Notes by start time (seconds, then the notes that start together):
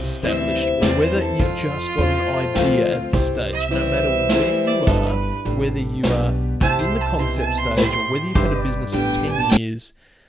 Already playing: C3 E4 G4 C5
0.22 D2 E3 G3 C4 E4 G4 C5 E5, closed hi-hat
0.60 C4 E4
0.80 E2 E3 G3 C4 E4 G4 C5 D5, snare, closed hi-hat
1.02 C5
1.17 C4 E4 A4
1.39 F2 F4 A4 C5, kick, closed hi-hat
1.98 E2 A3 C4 F4 A4 C5, closed hi-hat
2.34 A5
2.54 D2 F3 A3 C4 F4 A4 C5 G5, snare, closed hi-hat
2.92 C4 F4 F5
3.13 C2 C3 E4 G4 C5, kick, closed hi-hat
3.53 E5
3.71 E3 G3 C4 E4 G4 C5, closed hi-hat
4.29 E3 G3 C4 E4 G4 C5, snare, closed hi-hat
4.67 D5
4.87 G1 G2 D4 G4 A4 B4, kick, closed hi-hat
5.06 B4
5.45 A1 A2 D4 G4 A4, closed hi-hat
6.03 B1 B2 D4 G4 B4 D5, snare, closed hi-hat
6.60 C2 C3 E4 G4 C5 E5 A5, kick, closed hi-hat
6.82 C6
7.01 A5
7.19 B2 E4 G4 C5 C6, closed hi-hat
7.36 A5
7.58 C6
7.76 A2 E4 G4 C5 C6, snare, closed hi-hat
8.34 G1 G2 D4 G4 B4 C5 E5, kick, closed hi-hat
8.56 B4
8.63 D5
8.92 A1 D3 G3 B3 D4 G4 B4 G5, closed hi-hat
9.28 B3 G4 A5
9.50 G1 D3 G3 B3 D4 G4 B4 G5, snare, closed hi-hat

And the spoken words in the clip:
established or whether you've just got an idea at this stage, no matter where you are, whether you are in the concept stage or whether you've had a business for 10 years,